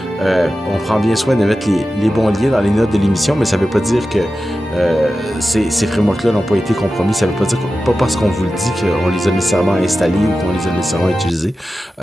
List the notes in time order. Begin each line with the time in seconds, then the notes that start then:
Already playing: F2 A#2 C3 F3 F4 G4 A4 A5
0.00 C3 G4 A4
0.15 C4
0.41 F2 F4 G4 D5
0.70 G4
0.84 A3 C5
0.99 F4
1.24 G3 D4 G4 A4 C5
1.53 A4
1.66 C3 D5
1.81 C4
2.06 D#2 D#3 D#4 C5 G5
2.36 G4
2.50 A#2
2.63 A#3
2.88 A#2 G4 A#4 C5 G5
3.29 A#2 D4
3.69 D#2 A#3 D4 A#4 A#5
3.97 G4
4.09 A#3 A4
4.24 A#3
4.49 A3 G4 D#5 A#5
4.92 A#2 C4 A4
5.06 D4
5.31 D2 D3 A#3 A#4 F5
5.59 F4
5.72 D3 D5
5.85 A#3
6.11 A#1 C3 F4 C5
6.38 C5
6.51 D3 G4 A#4
6.64 C4
6.90 C2 C3 F4 A4 D5 G5
7.17 G4
7.30 G2 A5
7.44 G3
7.71 D#2 F2 D#4 G4 C5 A#5
7.99 A#4
8.11 G2 A#4
8.26 C4
8.52 F2 F3 F4 A4 C5 A5
8.79 G4
8.92 C3 G4
9.06 F4
9.31 A#2 G4 A4 F5
9.59 A4
9.72 C3 D#4 A4
9.85 C4
10.12 D#2 D#3 D#4 A#4 D#5 G5
10.40 G4
10.52 A#2 C5
10.66 A#3
10.92 G2 A#2 G4 A#4 C5
11.20 A#4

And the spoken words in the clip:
on prend bien soin de mettre les, bons liens dans les notes de l'émission, mais ça ne veut pas dire que ces, frameworks-là n'ont pas été compromis. Ça ne veut pas dire pas parce qu'on vous le dit qu'on les a nécessairement installés ou qu'on les a nécessairement utilisés.